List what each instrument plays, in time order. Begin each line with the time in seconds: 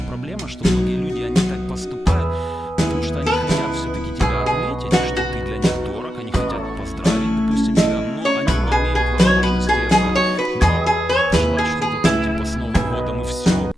Already playing: upright bass B1, steel-string acoustic guitar B2
0.39 ride
0.63 upright bass B1, steel-string acoustic guitar F#3 B3 D#4 F#4, snare, ride
1.10 steel-string acoustic guitar D#4 F#4
1.35 steel-string acoustic guitar F#3 B3 D#4 F#4, snare, ride
1.82 steel-string acoustic guitar D#4 F#4
2.07 upright bass E2, steel-string acoustic guitar E2, pedal steel guitar G#4 B4 E5, kick, closed hi-hat
2.78 upright bass D#2, steel-string acoustic guitar G#3 B3 E4, upright piano E4 G#4 B4, snare, closed hi-hat
3.22 steel-string acoustic guitar B3 E4
3.26 resonator guitar played with a steel bar B4
3.47 upright bass C#2, steel-string acoustic guitar E3 G#3 B3 E4, upright piano E4 G#4 B4, snare, closed hi-hat
3.94 steel-string acoustic guitar B3 E4
4.19 upright bass B1, steel-string acoustic guitar B2, pedal steel guitar F#4 B4 E5, resonator guitar played with a steel bar G#4, kick, closed hi-hat
4.42 pedal steel guitar D#5
4.46 resonator guitar played with a steel bar G#4
4.91 steel-string acoustic guitar C#3, upright piano D#4 F#4 B4, resonator guitar played with a steel bar F#4, snare, closed hi-hat
5.17 resonator guitar played with a steel bar F#4
5.62 steel-string acoustic guitar B2, upright piano D#4 F#4 B4, snare, closed hi-hat
6.34 upright bass A1, steel-string acoustic guitar A2, pedal steel guitar F#4 B4 D#5, kick, closed hi-hat
6.59 pedal steel guitar E4 A4 C#5
7.04 steel-string acoustic guitar E3 A3 C#4 E4, upright piano E4 A4 C#5, snare, closed hi-hat
7.51 steel-string acoustic guitar C#4 E4
7.75 steel-string acoustic guitar E3 A3 C#4 E4, upright piano E4 A4 D#5, snare, closed hi-hat
8.22 steel-string acoustic guitar C#4 E4, resonator guitar played with a steel bar C#5
8.47 upright bass B1, steel-string acoustic guitar B2, pedal steel guitar E4 A4 C#5, resonator guitar played with a steel bar B4, kick, closed hi-hat
8.72 pedal steel guitar F#4 B4 D#5, resonator guitar played with a steel bar G#4
8.95 resonator guitar played with a steel bar G#4
9.18 steel-string acoustic guitar F#3 B3 D#4 F#4, upright piano D#4 F#4 B4, resonator guitar played with a steel bar C#5, snare, closed hi-hat
9.43 resonator guitar played with a steel bar B4
9.64 steel-string acoustic guitar D#4 F#4
9.69 resonator guitar played with a steel bar G#4
9.89 steel-string acoustic guitar F#3 B3 D#4 F#4, upright piano D#4 F#4 B4, resonator guitar played with a steel bar G#4, snare, closed hi-hat
10.15 resonator guitar played with a steel bar C#5
10.35 steel-string acoustic guitar D#4 F#4, resonator guitar played with a steel bar B4
10.61 steel-string acoustic guitar E2, upright bass E2, pedal steel guitar F#4 B4 D#5, resonator guitar played with a steel bar G#4, kick, closed hi-hat
10.84 resonator guitar played with a steel bar G#4, pedal steel guitar G#4 E5
11.09 resonator guitar played with a steel bar C#5
11.32 upright bass D#2, steel-string acoustic guitar G#2, upright piano E4 G#4 B4, resonator guitar played with a steel bar B4, snare, closed hi-hat
11.58 resonator guitar played with a steel bar G#4
11.82 resonator guitar played with a steel bar G#4
12.04 upright bass C#2, steel-string acoustic guitar A2, upright piano E4 G#4 B4, resonator guitar played with a steel bar E4, snare, closed hi-hat
12.74 upright bass B1, steel-string acoustic guitar B2, pedal steel guitar G#4 B4 E5, kick, closed hi-hat
12.96 pedal steel guitar F#4 D#5
13.46 upright bass C#2, steel-string acoustic guitar F#2, upright piano D#4 F#4 B4, snare, closed hi-hat